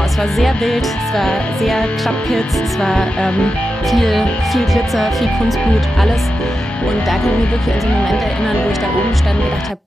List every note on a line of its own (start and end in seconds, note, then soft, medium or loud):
0.10 0.35 D2 medium
0.10 0.35 D3 medium
0.10 0.35 A3 medium
0.38 0.51 D2 medium
0.38 0.52 D3 medium
0.38 0.52 A3 medium
0.38 0.45 C4 medium
0.38 0.46 E4 medium
0.38 0.46 F#4 medium
0.38 0.46 A4 medium
0.52 0.78 A2 medium
0.52 0.78 D3 medium
0.52 0.78 B3 medium
0.80 0.94 A2 medium
0.80 0.94 D3 medium
0.80 0.94 A3 medium
0.80 0.88 C4 medium
0.80 0.88 E4 medium
0.80 0.88 F#4 medium
0.80 0.88 A4 medium
0.96 1.21 A2 medium
0.96 1.21 D3 medium
0.96 1.21 A3 medium
0.96 1.11 A5 loud
1.12 1.25 E5 medium
1.23 1.37 A2 medium
1.23 1.37 D3 medium
1.23 1.38 A3 medium
1.23 1.31 C4 medium
1.23 1.31 E4 medium
1.23 1.31 F#4 medium
1.23 1.31 A4 medium
1.23 1.39 C5 medium
1.38 1.64 A2 medium
1.38 1.64 D3 medium
1.38 1.64 B3 loud
1.38 1.53 E5 medium
1.54 1.67 C5 medium
1.66 1.80 A2 medium
1.66 1.80 D3 medium
1.66 1.80 A3 medium
1.66 1.74 C4 medium
1.66 1.74 E4 medium
1.66 1.74 F#4 medium
1.66 1.74 A4 medium
1.66 1.81 A4 medium
1.81 2.20 A2 medium
1.81 2.07 D3 medium
1.81 2.07 A3 medium
1.81 1.96 A4 medium
1.97 2.10 A4 medium
2.09 2.23 D3 medium
2.09 2.24 A3 medium
2.09 2.17 C4 medium
2.09 2.17 E4 medium
2.09 2.17 F#4 medium
2.09 2.25 A4 medium
2.09 2.17 C5 medium
2.24 2.49 C3 medium
2.24 2.49 D3 medium
2.24 2.50 B3 medium
2.24 2.39 E4 medium
2.52 2.66 C3 medium
2.52 2.66 D3 medium
2.52 2.66 A3 medium
2.52 2.60 C4 medium
2.52 2.60 E4 medium
2.52 2.68 E4 medium
2.52 2.60 F#4 medium
2.52 2.60 A4 medium
2.67 2.93 A2 medium
2.67 2.93 D3 medium
2.67 2.93 A3 medium
2.67 3.10 F#4 loud
2.95 3.09 A2 medium
2.95 3.09 D3 medium
2.95 3.09 A3 medium
2.95 3.03 C4 medium
2.95 3.03 E4 medium
2.95 3.03 F#4 medium
2.95 3.03 A4 medium
3.10 3.36 F#2 medium
3.10 3.36 D3 medium
3.10 3.36 B3 medium
3.37 3.52 G1 medium
3.37 3.52 D3 medium
3.37 3.52 A3 medium
3.37 3.46 C4 medium
3.37 3.46 E4 medium
3.37 3.46 F#4 medium
3.37 3.46 A4 medium
3.54 3.79 A1 medium
3.54 3.79 A2 medium
3.54 3.79 E3 medium
3.54 3.69 G5 loud
3.70 3.83 C5 medium
3.81 3.95 A1 medium
3.81 3.96 A2 medium
3.81 3.96 E3 medium
3.81 3.89 C#4 medium
3.81 3.89 E4 medium
3.81 3.89 G4 medium
3.81 3.89 B4 medium
3.81 3.97 G5 medium
3.97 4.22 E2 medium
3.97 4.22 A2 medium
3.97 4.22 F#3 loud
3.97 4.12 C5 medium
4.13 4.26 G5 loud
4.24 4.38 E2 medium
4.24 4.39 A2 medium
4.24 4.39 E3 medium
4.24 4.32 C#4 medium
4.24 4.32 E4 medium
4.24 4.32 G4 medium
4.24 4.32 A4 medium
4.24 4.40 C5 medium
4.39 4.64 E2 medium
4.39 4.65 A2 medium
4.39 4.65 E3 medium
4.39 4.54 G5 loud
4.56 4.69 C5 medium
4.67 4.81 E2 medium
4.67 4.81 A2 medium
4.67 4.81 E3 medium
4.67 4.75 C#4 medium
4.67 4.75 E4 medium
4.67 4.75 G4 medium
4.67 4.75 B4 medium
4.67 4.83 G5 loud
4.82 5.07 E2 medium
4.82 5.08 A2 medium
4.82 5.08 F#3 medium
4.82 4.97 C5 loud
4.98 5.11 G5 medium
5.09 5.24 D#2 medium
5.09 5.24 A2 medium
5.09 5.24 E3 medium
5.09 5.17 C#4 medium
5.09 5.18 E4 medium
5.09 5.18 G4 medium
5.09 5.18 B4 medium
5.09 5.26 C5 medium
5.24 5.64 E1 loud
5.24 5.51 E2 medium
5.24 5.51 B2 medium
5.24 5.40 G5 loud
5.42 5.55 C5 medium
5.53 5.67 E2 medium
5.53 5.67 B2 medium
5.53 5.61 D4 medium
5.53 5.61 F#4 medium
5.53 5.61 G#4 medium
5.53 5.61 B4 medium
5.53 5.69 G5 medium
5.67 5.93 D2 medium
5.67 5.94 E2 medium
5.67 5.94 C#3 loud
5.67 5.83 C5 medium
5.84 7.08 D5 loud
5.95 6.09 D2 medium
5.95 6.10 E2 medium
5.95 6.10 B2 medium
5.95 6.04 D4 medium
5.95 6.04 F#4 medium
5.95 6.04 G#4 medium
5.95 6.04 B4 medium
6.11 6.37 B1 medium
6.11 6.37 E2 medium
6.11 6.37 B2 medium
6.39 6.53 B1 medium
6.39 6.53 E2 medium
6.39 6.53 B2 medium
6.39 6.47 D4 medium
6.39 6.47 F#4 medium
6.39 6.47 G#4 medium
6.39 6.47 B4 medium
6.54 6.80 G#1 medium
6.54 6.79 E2 medium
6.54 6.80 C#3 medium
6.81 6.96 G#1 medium
6.81 6.96 E2 medium
6.81 6.96 B2 medium
6.81 6.89 D4 medium
6.81 6.89 F#4 medium
6.81 6.89 G#4 medium
6.81 6.90 B4 medium
6.96 7.23 E1 medium
6.96 7.22 E2 medium
6.96 7.23 B2 medium
6.96 7.51 G#3 medium
6.96 7.51 D4 medium
6.96 7.51 F#4 medium
7.23 7.39 E1 medium
7.23 7.39 E2 medium
7.23 7.39 B2 medium
7.23 7.32 D4 medium
7.23 7.32 F#4 medium
7.23 7.32 G#4 medium
7.23 7.32 B4 medium
7.40 7.65 B1 medium
7.40 7.65 E2 medium
7.40 7.65 C#3 medium
7.66 7.82 B1 medium
7.66 7.81 E2 medium
7.66 7.81 B2 medium
7.66 7.75 D4 medium
7.66 7.75 F#4 medium
7.66 7.75 G#4 medium
7.66 7.75 C#5 medium
7.66 7.83 E5 medium
7.82 8.08 B1 medium
7.82 8.08 E2 medium
7.82 8.08 B2 medium
7.82 8.25 G5 loud
8.09 8.24 B1 medium
8.09 8.25 E2 medium
8.09 8.25 B2 medium
8.09 8.18 D4 medium
8.09 8.18 F#4 medium
8.09 8.18 G#4 medium
8.09 8.18 B4 medium
8.24 8.50 B1 medium
8.24 8.51 E2 medium
8.24 8.51 C#3 medium
8.24 8.40 E5 loud
8.41 8.55 D5 medium
8.53 8.67 B1 medium
8.53 8.67 E2 medium
8.53 8.67 B2 medium
8.53 8.63 G#3 medium
8.53 8.61 D4 medium
8.53 8.63 D4 medium
8.53 8.61 F#4 medium
8.53 8.63 F#4 medium
8.53 8.61 G#4 medium
8.53 8.61 B4 medium
8.53 8.69 E5 loud
8.68 9.08 B1 medium
8.68 8.94 E2 medium
8.68 8.94 B2 medium
8.68 9.23 G#3 medium
8.68 9.23 D4 medium
8.68 9.23 F#4 medium
8.68 8.83 D5 medium
8.85 9.07 B5 loud
8.94 9.10 E2 medium
8.94 9.10 B2 medium
8.94 9.03 D4 medium
8.94 9.03 F#4 medium
8.94 9.04 G#4 medium
8.94 9.04 B4 medium
9.11 9.37 D2 medium
9.11 9.37 E2 medium
9.11 9.37 C#3 loud
9.38 9.53 D2 medium
9.38 9.53 E2 medium
9.38 9.53 B2 medium
9.38 9.46 D4 medium
9.38 9.46 F#4 medium
9.38 9.46 G#4 medium
9.38 9.47 B4 medium
9.38 9.55 C6 loud
9.54 9.72 B1 medium
9.54 9.72 E2 medium
9.54 9.72 B2 loud
9.54 9.69 E5 medium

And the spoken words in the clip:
ne? es war sehr wild, es war sehr Clubkids, es war ähm, viel, viel Glitzer, viel Kunstblut, alles. Und da kann ich mich wirklich an so einen Moment erinnern, wo ich da oben stand und gedacht habe,